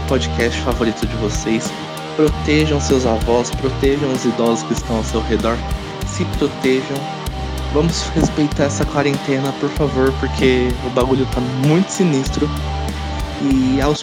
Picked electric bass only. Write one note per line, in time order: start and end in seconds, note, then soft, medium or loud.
0.00 0.84 D#2 loud
1.03 1.29 A#1 medium
2.28 3.34 D#2 medium
3.53 3.79 A#1 medium
4.78 5.83 C2 loud
6.02 6.29 G2 medium
7.27 8.33 C2 medium
8.52 8.78 G2 medium
9.77 10.83 D2 loud
11.01 11.28 A1 loud
12.26 13.32 D2 loud
13.51 13.78 A1 medium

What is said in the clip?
o podcast favorito de vocês. Protejam seus avós, protejam os idosos que estão ao seu redor, se protejam. Vamos respeitar essa quarentena, por favor, porque o bagulho tá muito sinistro. E aos